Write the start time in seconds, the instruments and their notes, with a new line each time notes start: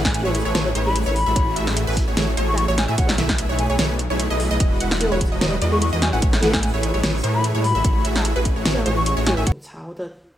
Already playing: detuned saw bass A1, supersaw synth A3 E4 G#4 B4 F#5, synth pluck F#5
0.05 flute G#5, kick, snare
0.14 flute G#5, closed hi-hat
0.25 detuned saw bass A1, supersaw synth A3 E4 G#4 B4 C#5, synth pluck C#5
0.35 closed hi-hat
0.45 detuned saw bass A1, supersaw synth A3 E4 G#4 B4 C#5, synth pluck C#5
0.55 detuned saw bass A1, supersaw synth A3 E4 G#4 B4 C#5, synth pluck C#5, snare, closed hi-hat
0.75 detuned saw bass A1, supersaw synth A3 E4 G#4 B4 C#5, synth pluck C#5, closed hi-hat
0.86 flute B5
0.96 closed hi-hat
1.06 detuned saw bass A1, supersaw synth A3 E4 G#4 B4 C#5, synth pluck C#5
1.16 flute B5, open hi-hat
1.26 detuned saw bass A1, supersaw synth A3 E4 F#4 G#4 E5, synth pluck E5
1.36 detuned saw bass A1, supersaw synth A3 E4 F#4 G#4 C#5, synth pluck C#5, kick, closed hi-hat
1.56 detuned saw bass A1, supersaw synth A3 E4 F#4 G#4 E5, synth pluck E5, closed hi-hat
1.67 snare
1.77 closed hi-hat
1.87 detuned saw bass A1, supersaw synth A3 E4 F#4 G#4 B4, synth pluck B4
1.97 kick, closed hi-hat
2.08 detuned saw bass A1, supersaw synth A3 E4 F#4 G#4 C#5, synth pluck C#5
2.17 detuned saw bass A1, supersaw synth A3 E4 F#4 G#4 C#5, synth pluck C#5, snare, closed hi-hat
2.37 detuned saw bass A1, supersaw synth A3 E4 F#4 G#4 C#5, synth pluck C#5, closed hi-hat
2.48 flute C#6
2.58 flute C#6, closed hi-hat
2.68 detuned saw bass A1, supersaw synth A3 E4 F#4 G#4 C#5, synth pluck C#5
2.78 flute G#5, snare, closed hi-hat
2.88 detuned saw bass A2, supersaw synth A3 E4 F#4 G#4 E5, synth pluck E5, flute G#5
2.98 detuned saw bass B1, supersaw synth A3 E4 G#4 B4 C#5, synth pluck C#5, flute F#5, kick, closed hi-hat
3.09 snare
3.18 detuned saw bass B1, supersaw synth A3 E4 G#4 B4 E5, synth pluck E5, snare, closed hi-hat
3.29 kick, snare
3.38 closed hi-hat
3.49 detuned saw bass B1, supersaw synth A3 E4 G#4 B4 C#5, synth pluck C#5
3.59 flute G#5, closed hi-hat
3.70 detuned saw bass B1, supersaw synth A3 E4 G#4 B4 C#5, synth pluck C#5, flute G#5
3.79 detuned saw bass B1, supersaw synth A3 E4 G#4 B4 C#5, synth pluck C#5, snare, closed hi-hat
3.99 closed hi-hat
4.10 detuned saw bass B1, supersaw synth A3 E4 G#4 B4 C#5, synth pluck C#5
4.20 closed hi-hat
4.30 detuned saw bass B1, supersaw synth A3 E4 G#4 B4 D#5, synth pluck D#5
4.40 open hi-hat
4.51 detuned saw bass B1, supersaw synth A3 E4 G#4 B4 D#5, synth pluck D#5
4.60 supersaw synth G#3 E4 F#4 D#5, synth pluck D#5, kick, closed hi-hat
4.80 detuned saw bass E1, supersaw synth G#3 E4 F#4 B4 F#5, synth pluck F#5, closed hi-hat
4.91 snare
5.01 closed hi-hat
5.12 detuned saw bass E1, supersaw synth G#3 E4 F#4 B4 C#5, synth pluck C#5
5.21 kick, closed hi-hat
5.32 detuned saw bass E1, supersaw synth G#3 E4 F#4 B4 D#5, synth pluck D#5
5.41 detuned saw bass E1, supersaw synth G#3 E4 F#4 B4 D#5, synth pluck D#5, snare, closed hi-hat
5.61 detuned saw bass E2, supersaw synth G#3 E4 F#4 B4 D#5, synth pluck D#5, closed hi-hat
5.72 flute C#6
5.82 flute C#6, closed hi-hat
5.93 detuned saw bass E2, supersaw synth G#3 E4 F#4 B4 D#5, synth pluck D#5
6.02 flute G#5, snare, closed hi-hat
6.13 detuned saw bass A1, supersaw synth A3 E4 G#4 B4 F#5, synth pluck F#5, flute G#5
6.22 detuned saw bass A1, supersaw synth A3 E4 G#4 B4 C#5, synth pluck C#5, kick, closed hi-hat
6.33 snare
6.42 detuned saw bass A1, supersaw synth A3 E4 G#4 B4 F#5, synth pluck F#5, snare, closed hi-hat
6.53 flute G#5, kick, snare
6.63 flute G#5, closed hi-hat
6.74 detuned saw bass A1, supersaw synth A3 E4 G#4 B4 C#5, synth pluck C#5
6.83 closed hi-hat
6.94 detuned saw bass A1, supersaw synth A3 E4 G#4 B4 C#5, synth pluck C#5
7.03 detuned saw bass A1, supersaw synth A3 E4 G#4 B4 C#5, synth pluck C#5, snare, closed hi-hat
7.23 detuned saw bass A2, supersaw synth A3 E4 G#4 B4 C#5, synth pluck C#5, closed hi-hat
7.34 flute B5
7.44 closed hi-hat
7.55 detuned saw bass A2, supersaw synth A3 E4 G#4 B4 C#5, synth pluck C#5
7.64 flute B5, open hi-hat
7.75 detuned saw bass A1, supersaw synth A3 E4 F#4 G#4 E5, synth pluck E5
7.84 detuned saw bass A1, supersaw synth A3 E4 F#4 G#4 C#5, synth pluck C#5, kick, closed hi-hat
8.05 detuned saw bass A1, supersaw synth A3 E4 F#4 G#4 E5, synth pluck E5, closed hi-hat
8.16 snare
8.25 closed hi-hat
8.35 detuned saw bass A1, supersaw synth A3 E4 F#4 G#4 B4, synth pluck B4
8.45 kick, closed hi-hat
8.56 detuned saw bass A1, supersaw synth A3 E4 F#4 G#4 C#5, synth pluck C#5
8.65 detuned saw bass A1, supersaw synth A3 E4 F#4 G#4 C#5, synth pluck C#5, snare, closed hi-hat
8.86 detuned saw bass A1, supersaw synth A3 E4 F#4 G#4 C#5, synth pluck C#5, closed hi-hat
8.97 flute C#6
9.06 flute C#6, closed hi-hat
9.17 detuned saw bass A1, supersaw synth A3 E4 F#4 G#4 C#5, synth pluck C#5
9.26 flute G#5, snare, closed hi-hat
9.37 detuned saw bass A1, supersaw synth A3 E4 F#4 G#4 E5, synth pluck E5, flute G#5
9.47 detuned saw bass B1, supersaw synth A3 E4 G#4 B4 C#5, synth pluck C#5, flute F#5, kick, closed hi-hat